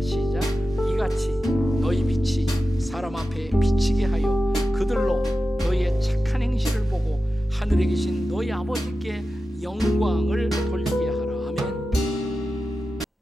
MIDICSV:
0, 0, Header, 1, 4, 480
1, 0, Start_track
1, 0, Tempo, 1038062
1, 1630, Time_signature, 4, 2, 24, 8
1, 2595, Tempo, 1056338
1, 5971, End_track
2, 0, Start_track
2, 0, Title_t, "Tine electric piano"
2, 0, Program_c, 0, 4
2, 0, Control_c, 0, 64, 127
2, 0, Note_on_c, 0, 58, 51
2, 0, Note_on_c, 0, 61, 51
2, 0, Note_on_c, 0, 65, 48
2, 0, Note_on_c, 0, 69, 58
2, 0, Note_on_c, 0, 74, 45
2, 55, Note_on_c, 0, 67, 62
2, 345, Note_off_c, 0, 67, 0
2, 357, Note_off_c, 0, 69, 0
2, 362, Note_on_c, 0, 69, 84
2, 659, Note_off_c, 0, 58, 0
2, 664, Note_on_c, 0, 58, 59
2, 669, Note_off_c, 0, 61, 0
2, 672, Note_on_c, 0, 60, 56
2, 674, Note_off_c, 0, 65, 0
2, 679, Control_c, 0, 64, 0
2, 679, Note_on_c, 0, 61, 60
2, 682, Note_off_c, 0, 74, 0
2, 686, Note_on_c, 0, 64, 66
2, 755, Control_c, 0, 64, 127
2, 818, Note_off_c, 0, 69, 0
2, 1624, Note_off_c, 0, 60, 0
2, 1626, Note_off_c, 0, 58, 0
2, 1630, Note_on_c, 0, 60, 55
2, 1631, Note_on_c, 0, 56, 59
2, 1633, Note_off_c, 0, 61, 0
2, 1635, Note_on_c, 0, 63, 53
2, 1636, Control_c, 0, 64, 0
2, 1637, Note_off_c, 0, 64, 0
2, 1638, Note_on_c, 0, 67, 64
2, 1721, Control_c, 0, 64, 127
2, 1954, Note_off_c, 0, 67, 0
2, 1960, Note_on_c, 0, 67, 77
2, 2258, Note_off_c, 0, 67, 0
2, 2293, Note_on_c, 0, 72, 80
2, 2745, Note_off_c, 0, 72, 0
2, 3540, Note_off_c, 0, 56, 0
2, 3545, Note_off_c, 0, 60, 0
2, 3545, Note_on_c, 0, 56, 58
2, 3548, Note_off_c, 0, 63, 0
2, 3549, Note_on_c, 0, 62, 53
2, 3550, Note_on_c, 0, 60, 48
2, 3552, Control_c, 0, 64, 0
2, 3554, Note_on_c, 0, 65, 60
2, 3634, Control_c, 0, 64, 127
2, 4499, Note_off_c, 0, 56, 0
2, 4503, Note_off_c, 0, 60, 0
2, 4503, Note_off_c, 0, 62, 0
2, 4504, Note_on_c, 0, 56, 54
2, 4505, Note_off_c, 0, 65, 0
2, 4508, Control_c, 0, 64, 0
2, 4508, Note_on_c, 0, 59, 50
2, 4514, Note_on_c, 0, 63, 51
2, 4514, Note_on_c, 0, 65, 60
2, 4520, Note_on_c, 0, 68, 65
2, 4576, Control_c, 0, 64, 127
2, 4832, Note_off_c, 0, 68, 0
2, 4850, Note_on_c, 0, 70, 72
2, 4988, Note_off_c, 0, 70, 0
2, 5005, Note_on_c, 0, 71, 75
2, 5318, Note_off_c, 0, 71, 0
2, 5323, Note_on_c, 0, 70, 79
2, 5466, Note_off_c, 0, 70, 0
2, 5468, Note_off_c, 0, 63, 0
2, 5468, Note_on_c, 0, 58, 52
2, 5469, Note_off_c, 0, 56, 0
2, 5471, Note_off_c, 0, 59, 0
2, 5473, Note_on_c, 0, 62, 47
2, 5473, Note_on_c, 0, 63, 50
2, 5474, Note_off_c, 0, 65, 0
2, 5474, Control_c, 0, 64, 0
2, 5477, Note_on_c, 0, 67, 59
2, 5560, Control_c, 0, 64, 127
2, 5971, Note_off_c, 0, 58, 0
2, 5971, Note_off_c, 0, 62, 0
2, 5971, Note_off_c, 0, 63, 0
2, 5971, Note_off_c, 0, 67, 0
2, 5971, End_track
3, 0, Start_track
3, 0, Title_t, "Upright bass"
3, 0, Program_c, 1, 32
3, 0, Note_on_c, 1, 31, 84
3, 652, Note_off_c, 1, 31, 0
3, 669, Note_on_c, 1, 30, 85
3, 1291, Note_off_c, 1, 30, 0
3, 1305, Note_on_c, 1, 34, 65
3, 1456, Note_off_c, 1, 34, 0
3, 1466, Note_on_c, 1, 30, 67
3, 1616, Note_off_c, 1, 30, 0
3, 1624, Note_on_c, 1, 29, 82
3, 2572, Note_off_c, 1, 29, 0
3, 2591, Note_on_c, 1, 32, 86
3, 3527, Note_off_c, 1, 32, 0
3, 3544, Note_on_c, 1, 38, 87
3, 4482, Note_off_c, 1, 38, 0
3, 4496, Note_on_c, 1, 37, 81
3, 5447, Note_off_c, 1, 37, 0
3, 5462, Note_on_c, 1, 36, 85
3, 5971, Note_off_c, 1, 36, 0
3, 5971, End_track
4, 0, Start_track
4, 0, Title_t, "Drums"
4, 190, Note_on_c, 9, 25, 38
4, 190, Note_on_c, 9, 38, 45
4, 190, Note_on_c, 9, 44, 54
4, 236, Note_off_c, 9, 38, 0
4, 236, Note_off_c, 9, 44, 0
4, 508, Note_on_c, 9, 38, 28
4, 554, Note_off_c, 9, 38, 0
4, 662, Note_off_c, 9, 25, 0
4, 662, Note_on_c, 9, 25, 38
4, 662, Note_on_c, 9, 38, 32
4, 709, Note_off_c, 9, 38, 0
4, 1145, Note_off_c, 9, 25, 0
4, 1145, Note_on_c, 9, 25, 31
4, 1145, Note_on_c, 9, 38, 48
4, 1145, Note_on_c, 9, 44, 49
4, 1191, Note_off_c, 9, 38, 0
4, 1191, Note_off_c, 9, 44, 0
4, 1464, Note_on_c, 9, 38, 26
4, 1510, Note_off_c, 9, 38, 0
4, 1622, Note_off_c, 9, 25, 0
4, 1622, Note_on_c, 9, 25, 30
4, 2102, Note_off_c, 9, 25, 0
4, 2102, Note_on_c, 9, 25, 33
4, 2102, Note_on_c, 9, 38, 49
4, 2102, Note_on_c, 9, 44, 55
4, 2149, Note_off_c, 9, 38, 0
4, 2149, Note_off_c, 9, 44, 0
4, 2423, Note_on_c, 9, 38, 29
4, 2470, Note_off_c, 9, 38, 0
4, 2586, Note_off_c, 9, 25, 0
4, 2586, Note_on_c, 9, 25, 37
4, 2586, Note_on_c, 9, 38, 33
4, 2631, Note_off_c, 9, 38, 0
4, 3067, Note_off_c, 9, 25, 0
4, 3067, Note_on_c, 9, 25, 39
4, 3067, Note_on_c, 9, 38, 49
4, 3067, Note_on_c, 9, 44, 61
4, 3112, Note_off_c, 9, 38, 0
4, 3112, Note_off_c, 9, 44, 0
4, 3542, Note_off_c, 9, 25, 0
4, 3542, Note_on_c, 9, 25, 39
4, 4021, Note_off_c, 9, 25, 0
4, 4021, Note_on_c, 9, 25, 35
4, 4021, Note_on_c, 9, 38, 47
4, 4021, Note_on_c, 9, 44, 50
4, 4066, Note_off_c, 9, 38, 0
4, 4066, Note_off_c, 9, 44, 0
4, 4497, Note_on_c, 9, 38, 46
4, 4542, Note_off_c, 9, 38, 0
4, 4732, Note_off_c, 9, 25, 0
4, 4822, Note_on_c, 9, 38, 67
4, 4867, Note_off_c, 9, 38, 0
4, 4979, Note_on_c, 9, 44, 58
4, 4979, Note_on_c, 9, 47, 59
4, 5024, Note_off_c, 9, 44, 0
4, 5024, Note_off_c, 9, 47, 0
4, 5306, Note_on_c, 9, 47, 82
4, 5351, Note_off_c, 9, 47, 0
4, 5466, Note_on_c, 9, 36, 67
4, 5472, Note_on_c, 9, 25, 32
4, 5472, Note_on_c, 9, 49, 65
4, 5511, Note_off_c, 9, 36, 0
4, 5517, Note_off_c, 9, 49, 0
4, 5953, Note_off_c, 9, 25, 0
4, 5953, Note_on_c, 9, 25, 45
4, 5953, Note_on_c, 9, 38, 48
4, 5953, Note_on_c, 9, 44, 56
4, 5971, Note_off_c, 9, 25, 0
4, 5971, Note_off_c, 9, 38, 0
4, 5971, Note_off_c, 9, 44, 0
4, 5971, End_track
0, 0, End_of_file